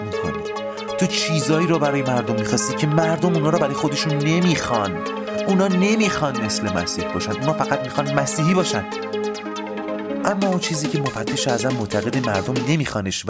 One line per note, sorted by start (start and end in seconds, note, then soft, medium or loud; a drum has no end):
0.00 10.40 G#3 medium
0.00 10.40 G#3 loud
0.00 3.58 G#4 medium
0.00 10.42 G#4 medium
0.00 10.42 D#5 medium
0.00 12.73 D#6 medium
0.13 0.16 A4 loud
0.13 0.32 C#5 loud
0.24 0.29 G#5 loud
0.34 0.38 G#4 medium
0.45 0.48 G#4 loud
0.56 0.61 G#4 loud
0.56 0.70 C#5 medium
0.77 0.81 A4 loud
0.88 1.03 C#5 medium
0.88 0.93 G#5 loud
0.99 1.02 G#4 medium
1.09 1.13 G#4 loud
1.20 1.26 G#4 loud
1.20 1.35 D#5 medium
1.42 1.45 A4 loud
1.52 1.67 C#5 medium
1.52 1.58 G#5 loud
1.63 1.66 G#4 medium
1.74 1.77 G#4 loud
1.84 1.90 G#4 loud
1.84 2.04 C5 loud
2.06 2.09 A4 loud
2.17 2.22 G#5 loud
2.27 2.31 G#4 medium
2.27 2.42 C5 medium
2.38 2.41 G#4 loud
2.49 2.54 G#4 loud
2.59 2.74 C5 loud
2.70 2.73 A4 loud
2.81 2.86 G#5 loud
2.92 2.95 G#4 medium
2.92 3.06 G#4 loud
3.02 3.08 G#4 loud
3.13 3.18 A4 medium
3.24 3.38 G4 medium
3.34 3.40 C5 loud
3.45 3.51 C5 medium
3.56 10.44 C4 medium
3.56 3.61 G#4 loud
3.56 3.75 C#5 loud
3.77 3.81 A4 loud
3.88 3.93 C5 medium
3.99 4.02 G#4 medium
3.99 4.13 C#5 medium
4.09 4.13 G#4 loud
4.20 4.26 G#4 loud
4.31 4.45 C#5 loud
4.42 4.45 A4 loud
4.52 4.58 C5 medium
4.63 4.66 G#4 medium
4.63 4.78 D#5 medium
4.74 4.77 G#4 loud
4.84 4.90 G#4 loud
4.95 5.10 C#5 medium
5.06 5.13 C4 medium
5.06 5.09 A4 loud
5.17 5.23 C4 medium
5.17 5.22 C5 medium
5.27 5.31 G#4 medium
5.27 5.47 D#5 loud
5.38 5.41 G#4 loud
5.49 5.60 C4 medium
5.49 5.54 G#4 loud
5.70 5.73 A4 loud
5.70 5.85 D#5 loud
5.81 5.86 C5 medium
5.92 5.95 G#4 medium
6.02 6.13 C4 medium
6.02 6.06 G#4 loud
6.02 6.17 D#5 medium
6.13 6.18 G#4 loud
6.34 6.38 A4 loud
6.34 6.49 D#5 medium
6.45 6.51 C5 medium
6.56 6.59 G#4 medium
6.67 6.70 G#4 loud
6.67 6.81 D#5 loud
6.77 7.20 C4 loud
6.77 6.83 G#4 loud
6.99 7.02 A4 loud
6.99 7.18 D#5 loud
7.09 7.15 C5 medium
7.20 7.23 G#4 medium
7.31 7.34 G#4 loud
7.42 7.47 G#4 loud
7.42 7.56 D#5 medium
7.63 7.66 A4 loud
7.74 7.79 C5 medium
7.74 7.88 D#5 medium
7.84 7.88 G#4 medium
7.95 7.98 G#4 loud
8.06 8.11 G#4 loud
8.06 8.20 D#5 medium
8.27 8.31 A4 loud
8.38 8.43 C5 medium
8.38 8.53 D#5 loud
8.49 8.56 C4 medium
8.49 8.52 G#4 medium
8.59 8.66 C4 medium
8.59 8.63 G#4 loud
8.70 8.76 G#4 loud
8.70 8.90 G#4 loud
8.92 9.03 C4 medium
8.92 8.95 A4 loud
9.02 9.08 C5 medium
9.13 9.16 G#4 medium
9.13 9.28 G#4 medium
9.24 9.27 G#4 loud
9.34 9.41 G#3 medium
9.34 9.40 G#4 loud
9.45 9.52 G#3 medium
9.45 9.60 D#4 loud
9.56 9.59 A4 loud
9.56 swell medium
9.67 9.72 C5 medium
9.77 9.84 C4 medium
9.77 9.92 D#4 loud
9.77 9.81 G#4 medium
9.88 9.95 C4 medium
9.88 9.93 C5 medium
9.99 10.06 D#4 medium
9.99 10.04 A4 medium
10.09 10.24 C#4 medium
10.09 10.16 D#4 medium
10.20 10.23 C5 medium
10.31 10.39 A5 medium
10.42 12.73 G#3 medium
10.42 12.73 G#3 loud
10.42 10.47 G#4 loud
10.42 12.73 G#4 medium
10.42 snare soft
10.42 closed hi-hat medium
10.42 riser medium
10.50 12.73 G#4 medium
10.50 closed hi-hat medium
10.50 high woodblock soft
10.63 10.66 A4 loud
10.63 open hi-hat loud
10.69 12.73 D#5 medium
10.74 10.79 C5 medium
10.74 closed hi-hat medium
10.84 10.88 G#4 medium
10.84 snare medium
10.84 closed hi-hat medium
10.95 10.98 G#4 loud
10.95 closed hi-hat medium
11.06 11.11 G#4 loud
11.06 open hi-hat loud
11.06 high woodblock medium
11.17 closed hi-hat medium
11.27 11.31 A4 loud
11.27 snare medium
11.27 closed hi-hat medium
11.38 11.43 C5 medium
11.38 closed hi-hat medium
11.49 11.52 G#4 medium
11.49 open hi-hat loud
11.59 11.63 G#4 loud
11.59 closed hi-hat medium
11.70 11.76 G#4 loud
11.70 snare medium
11.70 closed hi-hat medium
11.70 high woodblock soft
11.81 closed hi-hat medium
11.92 11.98 C4 medium
11.92 11.95 A4 loud
11.92 open hi-hat medium
12.02 12.09 C4 medium
12.02 12.08 C5 medium
12.02 closed hi-hat medium
12.13 12.16 G#4 medium
12.13 snare medium
12.13 closed hi-hat medium
12.24 12.27 G#4 loud
12.24 closed hi-hat medium
12.24 high woodblock medium
12.34 12.46 C4 medium
12.34 12.40 G#4 loud
12.34 open hi-hat loud
12.45 closed hi-hat medium
12.56 12.59 A4 loud
12.56 snare medium
12.56 closed hi-hat medium
12.67 12.72 C5 medium
12.67 closed hi-hat medium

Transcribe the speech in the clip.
می‌کنی. تو چیزایی رو برای مردم می‌خواستی که مردم اونا رو برای خودشون نمی‌خوان. اونا نمی‌خوان مثل مسیح باشن اونا فقط می‌خوان مسیحی باشن. اما اون چیزی که مفتش ازم معتقد مردم نمیخوانش